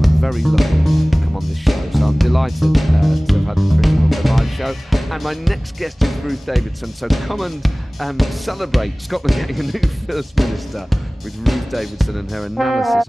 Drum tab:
CC |----------------|----------------|x---------------|----------------|
HH |x-oxx-oxx-oxx-ox|x-oxx-oxx-ox----|--oxx-oxx-oxx-ox|x-oxx-oxx-oxx-ox|
SD |----o-------o-o-|----o-------o-oo|----o-------o---|----o-------o---|
BD |o---o---o---o---|o---o---o---o---|o---o---o---o---|o---o---o---o---|

CC |----------------|----------------|
HH |x-oxx-oxx-oxx-ox|x-oxx-oxx-ox----|
SD |----o-------o---|----o-----------|
BD |o---o---o---o---|o---o---o-------|